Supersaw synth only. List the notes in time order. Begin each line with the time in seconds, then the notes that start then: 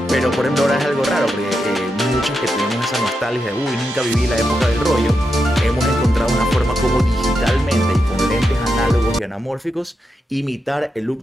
0.09 A3 C4 F4 A4 D5
0.33 A#3 D4 G4 A#4 D5
0.57 A#3 D4 G4 A#4 D5
0.69 A#3 D4 G4 A#4 C5
0.81 A#3 D4 G4 A#4 D5
1.04 A#3 D4 G4 A#4 C5
1.28 A#3 D4 G4 A#4 D5
1.52 A#3 D4 G4 A#4 D5
1.64 A#3 D4 G4 A#4 F5
1.76 A#3 D4 G4 A#4 D5
2.00 A#3 D4 G4 A#4 E5
2.23 C4 E4 G4 A4 C5
2.47 C4 E4 G4 A4 C5
2.59 C4 E4 G4 A4 C5
2.71 C4 E4 G4 A4 C5
2.95 C4 E4 G4 A4 C5
4.14 A3 D4 F4 A4 D5
4.38 A3 D4 F4 A4 D5
4.50 A3 D4 F4 A4 C5
4.62 A3 D4 F4 A4 D5
4.85 A3 D4 F4 A4 C5
5.09 A3 D4 F4 A4 D5
5.33 A3 D4 F4 A4 D5
5.45 A3 D4 F4 A4 F5
5.57 A3 D4 F4 A4 D5
5.81 A3 D4 F4 A4 E5
6.05 A3 C4 F4 A4 C5
6.28 A3 C4 F4 A4 C5
6.40 A3 C4 F4 A4 C5
6.52 A3 C4 F4 A4 C5
6.76 A3 C4 F4 A4 C5
7.00 A3 C4 F4 A4 C5
7.24 A3 C4 F4 A4 C5
7.36 A3 C4 F4 A4 F5
7.48 A3 C4 F4 A4 C5
7.71 A3 C4 F4 A4 D5
7.95 A#3 D4 G4 A#4 D5
8.19 A#3 D4 G4 A#4 D5
8.31 A#3 D4 G4 A#4 C5
8.43 A#3 D4 G4 A#4 D5
8.66 A#3 D4 G4 A#4 C5
8.90 A#3 D4 G4 A#4 D5
9.14 A#3 D4 G4 A#4 D5